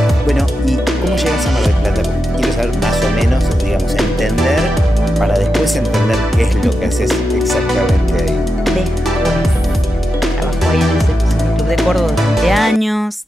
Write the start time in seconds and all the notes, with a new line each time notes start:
Already playing: A2 A3 D4 B4
0.01 D4
0.09 B1 B3 D4 F#4 B4 F#5 A5, kick, closed hi-hat
0.20 B4 D5
0.29 B4, closed hi-hat
0.40 F#4, kick, closed hi-hat
0.48 A4 B4, closed hi-hat
0.59 D4
0.68 D4, closed hi-hat
0.78 B4 D5
0.87 B4, snare, closed hi-hat, reverse cymbal
0.98 F#4
1.07 A4 D5, closed hi-hat
1.18 D4, snare, closed hi-hat
1.26 B1 B3 D4 B4 D5 F#5 A5, closed hi-hat
1.37 D5
1.46 B1 B3 B4 D5 F#5 B5, kick, open hi-hat
1.57 F#4
1.65 E1 E3 G3 D4 E4 G4 D5 E5 F#5, kick, closed hi-hat
1.76 B4
1.85 G4, closed hi-hat
1.96 E4, closed hi-hat
2.04 F#4 E5, closed hi-hat
2.15 D4
2.24 D4, closed hi-hat
2.34 B4 E5
2.43 G4, snare, closed hi-hat
2.54 E4
2.63 F#4, closed hi-hat
2.73 D4, closed hi-hat
2.82 E1 E3 D4 E4 G4 D5 A5, closed hi-hat
2.93 B4 D5
3.02 E1 E3 E4 G4 D5 G5, open hi-hat
3.12 E4
3.21 E1 E3 E4 F#4 G4 D5 F#5, kick, closed hi-hat
3.31 D4 B4
3.41 D4, closed hi-hat
3.51 B4, kick, closed hi-hat
3.60 G4 B4, closed hi-hat
3.71 E4
3.80 F#4, closed hi-hat
3.90 D4 B4
3.99 D4, snare, closed hi-hat
4.10 B4
4.18 G4 B4, closed hi-hat
4.29 E4, closed hi-hat
4.38 E2 E3 E4 F#4 G4 D5 A5, closed hi-hat
4.49 D4
4.57 E1 E3 D4 E4 G4 D5 G5, open hi-hat
4.68 B4
4.77 A1 A3 D4 E4 G4 A4 B4 D5 G5, kick, closed hi-hat
4.88 E4
4.96 G4, closed hi-hat
5.07 D4, closed hi-hat
5.16 D4 D5, closed hi-hat
5.26 B4
5.35 A4, closed hi-hat
5.46 E4 D5
5.55 G4, snare, closed hi-hat
5.66 D4
5.74 D4, closed hi-hat
5.85 B4, closed hi-hat
5.94 A2 A3 E4 A4 B4 D5 B5, closed hi-hat
6.04 E4 B4
6.13 A1 A3 E4 G4 B4 D5 A5, open hi-hat
6.24 D4
6.32 B1 B3 D4 D5 F#5 A5, kick, closed hi-hat
6.43 B4 D5
6.52 B4, closed hi-hat
6.63 F#4, kick, closed hi-hat
6.72 A4, closed hi-hat
6.82 D4
6.91 D4, closed hi-hat
7.02 F#4 D5
7.11 B4, snare, closed hi-hat
7.22 F#4
7.30 F#4 A4, closed hi-hat
7.41 D4, closed hi-hat
7.50 B1 B3 D4 B4 D5 F#5 A5, closed hi-hat
7.60 D5
7.69 B1 B3 B4 D5 F#5 B5, open hi-hat
7.80 F#4
7.89 E1 E3 G3 D4 E4 G4 D5 E5 F#5, kick, closed hi-hat
7.99 E4
8.08 G4, closed hi-hat
8.19 E4, closed hi-hat
8.28 F#4 E5, closed hi-hat
8.38 D4
8.47 D4, closed hi-hat
8.58 E4 E5
8.67 G4, snare, closed hi-hat
8.77 E4
8.86 F#4, closed hi-hat
8.97 D4, closed hi-hat
9.06 E1 E3 D4 E4 G4 D5 A5, closed hi-hat
9.16 E4 D5
9.25 E1 E3 E4 G4 D5 G5, open hi-hat
9.36 E4
9.45 E1 E3 E4 G4 D5 F#5, kick, closed hi-hat
9.55 D4 B4
9.64 D4, closed hi-hat
9.75 E4, kick, closed hi-hat
9.84 G4 B4, closed hi-hat
9.94 E4
10.03 F#4, closed hi-hat
10.14 D4 B4
10.22 D4, snare, closed hi-hat
10.33 E4
10.42 G4 B4, closed hi-hat
10.52 E4, closed hi-hat
10.61 E2 E3 E4 F#4 G4 D5 A5, closed hi-hat
10.72 D4
10.81 E2 E3 D4 E4 G4 D5 G5, open hi-hat
10.91 E4
11.00 A1 A3 D4 E4 G4 A4 B4 D5 E5 G5, kick, closed hi-hat
11.11 E4
11.20 G4, closed hi-hat
11.31 D4, closed hi-hat
11.39 D4 E5, closed hi-hat
11.50 E4
11.59 A4, closed hi-hat
11.69 E4 E5
11.78 G4, snare, closed hi-hat
11.89 D4
11.98 D4, closed hi-hat
12.08 E4, closed hi-hat
12.17 A2 A3 E4 A4 B4 D5 B5, closed hi-hat
12.28 E4 D5
12.37 A1 A3 E4 G4 B4 D5 A5, open hi-hat
12.47 D4
12.56 B3 D4 B4 D5 F#5 A5, closed hi-hat
12.67 F#4 B4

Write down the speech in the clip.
Bueno, ¿y cómo llegas a Mar del Plata? Porque quiero saber más o menos, digamos, entender para después entender qué es lo que haces exactamente ahí. Después. Trabajo ahí en ese cineclub de Córdoba durante años.